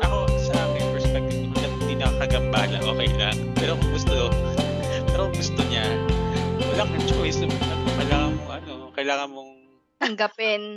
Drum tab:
HH |x-x-x-x-x-x-x-x-|x-x-x-x-x-x-x-x-|x-x-x-x-x-x-x-x-|----------------|
SD |----o-o-----o---|----o-------o---|----o-------o---|o-o-oo-oo--oo-oo|
FT |----------------|----------------|----------------|----------------|
BD |o-o-----o-------|o-o-----o-----o-|o-o-----o-------|o-------o-------|

HH |----------------|
SD |----------------|
FT |o---------------|
BD |o---------------|